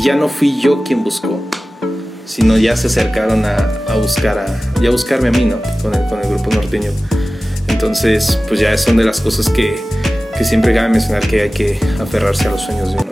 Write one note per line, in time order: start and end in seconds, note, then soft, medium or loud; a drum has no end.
0.00 1.77 A5 loud
0.05 0.42 F#3 medium
0.05 0.42 C#4 medium
0.05 0.43 E4 medium
0.05 0.43 A4 medium
0.64 1.01 F#3 medium
0.64 1.01 C#4 medium
0.64 1.01 E4 medium
0.64 1.01 A4 medium
1.23 1.60 F#3 medium
1.23 1.60 C#4 medium
1.23 1.60 E4 medium
1.23 1.60 A4 medium
1.82 2.19 F#3 medium
1.82 2.19 C#4 medium
1.82 2.19 E4 medium
1.82 2.19 A4 loud
2.41 2.63 B1 loud
2.41 2.78 F#3 loud
2.41 2.78 B3 medium
2.41 2.78 D4 medium
2.41 2.78 A4 loud
2.41 kick loud
2.41 closed hi-hat medium
2.41 crash loud
2.41 shaker medium
2.55 shaker medium
2.70 3.03 B1 loud
2.70 open hi-hat medium
2.70 shaker soft
2.85 shaker medium
2.98 3.37 F#3 medium
2.98 3.37 B3 medium
2.98 3.37 D4 medium
2.98 3.37 A4 medium
2.98 3.54 F#5 loud
2.98 kick loud
2.98 clap loud
2.98 closed hi-hat medium
2.98 shaker medium
3.14 shaker medium
3.29 3.62 A1 medium
3.29 open hi-hat medium
3.29 shaker medium
3.44 shaker medium
3.57 3.95 F#3 medium
3.57 3.96 B3 medium
3.57 3.96 D4 medium
3.57 3.96 A4 medium
3.57 3.85 D5 loud
3.57 kick loud
3.57 closed hi-hat medium
3.57 shaker medium
3.73 shaker soft
3.86 4.10 B1 medium
3.86 4.71 D5 loud
3.86 open hi-hat medium
3.86 shaker medium
4.03 shaker medium
4.17 4.28 B2 loud
4.17 4.54 F#3 medium
4.17 4.54 B3 medium
4.17 4.54 D4 medium
4.17 4.54 A4 medium
4.17 kick loud
4.17 clap loud
4.17 closed hi-hat medium
4.17 shaker medium
4.32 shaker medium
4.47 4.58 B1 loud
4.47 open hi-hat medium
4.47 shaker medium
4.62 4.73 C2 medium
4.62 shaker medium
4.75 4.98 B1 loud
4.75 5.13 F#3 medium
4.75 5.13 B3 medium
4.75 5.13 D4 medium
4.75 5.13 A4 medium
4.75 5.36 B4 medium
4.75 kick loud
4.75 closed hi-hat medium
4.75 shaker medium
4.91 shaker medium
5.06 open hi-hat medium
5.06 shaker medium
5.20 5.31 B1 medium
5.20 shaker medium
5.34 5.72 F#3 medium
5.34 5.72 B3 medium
5.34 5.72 D4 medium
5.34 5.72 A4 medium
5.34 5.65 D5 medium
5.34 kick loud
5.34 clap loud
5.34 closed hi-hat medium
5.34 shaker medium
5.49 shaker medium
5.63 5.86 A1 loud
5.63 5.70 E5 medium
5.63 open hi-hat medium
5.63 shaker medium
5.79 shaker medium
5.93 6.31 F#3 medium
5.93 6.31 B3 medium
5.93 6.31 D4 medium
5.93 6.31 A4 medium
5.93 6.48 F#5 medium
5.93 kick loud
5.93 closed hi-hat medium
5.93 shaker medium
6.08 shaker soft
6.23 6.45 B1 medium
6.23 open hi-hat medium
6.23 shaker medium
6.38 shaker medium
6.52 6.74 B1 loud
6.52 6.90 F#3 medium
6.52 6.90 B3 medium
6.52 6.90 D4 medium
6.52 6.90 A4 medium
6.52 kick loud
6.52 clap loud
6.52 closed hi-hat medium
6.52 shaker medium
6.67 shaker medium
6.82 7.04 G1 loud
6.82 open hi-hat medium
6.82 shaker medium
6.97 shaker medium
7.11 7.33 F#1 loud
7.11 7.48 F#3 loud
7.11 7.49 C#4 medium
7.11 7.49 E4 medium
7.11 7.49 A4 loud
7.11 kick loud
7.11 closed hi-hat medium
7.11 shaker medium
7.26 shaker medium
7.41 7.74 F#1 loud
7.41 open hi-hat medium
7.41 shaker soft
7.56 shaker medium
7.69 8.07 F#3 medium
7.69 8.07 C#4 medium
7.69 8.07 E4 medium
7.69 8.07 A4 medium
7.69 8.25 E5 medium
7.69 kick loud
7.69 clap loud
7.69 closed hi-hat medium
7.69 shaker medium
7.85 shaker medium
8.00 8.32 E1 loud
8.00 open hi-hat medium
8.00 shaker medium
8.14 shaker medium
8.28 8.66 F#3 medium
8.28 8.66 C#4 medium
8.28 8.66 E4 medium
8.28 8.66 A4 medium
8.28 8.56 C#5 medium
8.28 kick loud
8.28 closed hi-hat medium
8.28 shaker medium
8.44 shaker medium
8.57 8.80 F#1 loud
8.57 9.49 C#5 loud
8.57 open hi-hat medium
8.57 shaker medium
8.73 shaker medium
8.88 8.99 F#2 loud
8.88 9.25 F#3 medium
8.88 9.25 C#4 medium
8.88 9.25 E4 medium
8.88 9.25 A4 medium
8.88 kick loud
8.88 clap loud
8.88 closed hi-hat medium
8.88 shaker medium
9.03 shaker medium
9.17 9.28 F#1 medium
9.17 open hi-hat medium
9.17 shaker medium
9.32 9.43 G1 medium
9.32 shaker medium
9.45 9.69 F#1 loud
9.45 9.84 F#3 medium
9.45 9.84 C#4 medium
9.45 9.84 E4 medium
9.45 10.07 A4 loud
9.45 9.84 A4 loud
9.45 kick loud
9.45 closed hi-hat medium
9.45 shaker medium
9.62 shaker medium
9.77 open hi-hat medium
9.77 shaker medium
9.91 10.02 F#1 medium
9.91 shaker medium
10.04 10.43 F#3 medium
10.04 10.43 C#4 medium
10.04 10.43 E4 medium
10.04 10.43 A4 medium
10.04 10.35 C#5 loud
10.04 kick loud
10.04 clap loud
10.04 closed hi-hat medium
10.04 shaker medium
10.20 shaker medium
10.33 10.57 E1 medium
10.33 10.64 E5 loud
10.33 open hi-hat medium
10.33 shaker medium
10.49 shaker medium
10.62 11.01 F#3 medium
10.62 11.01 C#4 medium
10.62 11.01 E4 medium
10.62 11.01 A4 medium
10.62 11.18 F#5 medium
10.62 kick loud
10.62 closed hi-hat medium
10.62 shaker medium
10.79 shaker soft
10.94 11.16 F#1 loud
10.94 open hi-hat medium
10.94 shaker medium
11.08 shaker medium
11.23 11.45 F#1 loud
11.23 11.60 F#3 medium
11.23 11.60 C#4 medium
11.23 11.60 E4 medium
11.23 11.60 A4 medium
11.23 kick loud
11.23 clap loud
11.23 closed hi-hat medium
11.23 shaker medium
11.38 shaker medium
11.52 11.74 G1 medium
11.52 open hi-hat medium
11.52 shaker medium
11.67 shaker medium
11.81 12.04 F#1 loud
11.81 12.19 F#3 loud
11.81 12.19 B3 medium
11.81 12.19 D4 medium
11.81 12.19 A4 loud
11.81 kick loud
11.81 closed hi-hat medium
11.81 shaker medium
11.96 shaker medium
12.11 12.44 F#1 loud
12.11 open hi-hat medium
12.11 shaker soft
12.26 shaker medium
12.39 12.78 F#3 medium
12.39 12.78 B3 medium
12.39 12.78 D4 medium
12.39 12.78 A4 medium
12.39 13.01 F#5 loud
12.39 kick loud
12.39 clap loud
12.39 closed hi-hat medium
12.39 shaker medium
12.55 shaker medium
12.70 13.02 E1 medium
12.70 open hi-hat medium
12.70 shaker medium
12.85 shaker medium
12.98 13.02 A5 loud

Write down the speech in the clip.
ya no fui yo quien buscó, sino ya se acercaron a, a buscar a, ya buscarme a mí, ¿no? Con el, con el grupo norteño. Entonces, pues ya son de las cosas que, que siempre cabe mencionar que hay que aferrarse a los sueños de uno,